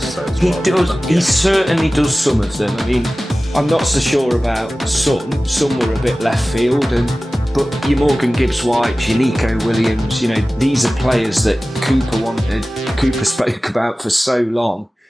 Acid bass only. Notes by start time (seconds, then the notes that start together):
0.02 C3
0.28 A2
0.66 C3
0.78 A3
0.91 B2
1.03 C3
1.28 A2
1.67 C3
1.79 A3
1.92 B2
2.04 C3
2.29 A2
2.68 C3
2.80 A3
2.93 B2
3.05 C3
3.30 A2
3.69 C3
3.80 A3
3.94 B2
4.06 C3
4.31 A2
4.70 C3
4.81 A3
4.95 B2
5.06 C3
5.32 A2
5.70 C3
5.82 A3
5.96 B2
6.07 C3
6.33 A2
6.71 C3
6.83 A3
6.96 B2
7.08 C3
7.33 A2
7.72 C3
7.84 A3
7.97 B2
8.09 C3
8.34 A2
8.73 C3
8.85 A3
8.98 B2
9.10 C3
9.35 A2
9.74 C3
9.85 A3
9.99 B2
10.11 C3
10.36 A2
10.74 C3
10.86 A3
11.00 B2
11.12 C3
11.37 A2
11.75 C3
11.87 C4
12.01 B2
12.12 C3
12.38 A2
12.76 C3
12.88 C4
13.01 B2
13.13 C3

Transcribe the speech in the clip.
So it's He well- does. Yeah. He certainly does some of them. I mean, I'm not so sure about some. Some were a bit left field, and but your Morgan Gibbs White, your Neco Williams, you know, these are players that Cooper wanted. Cooper spoke about for so long,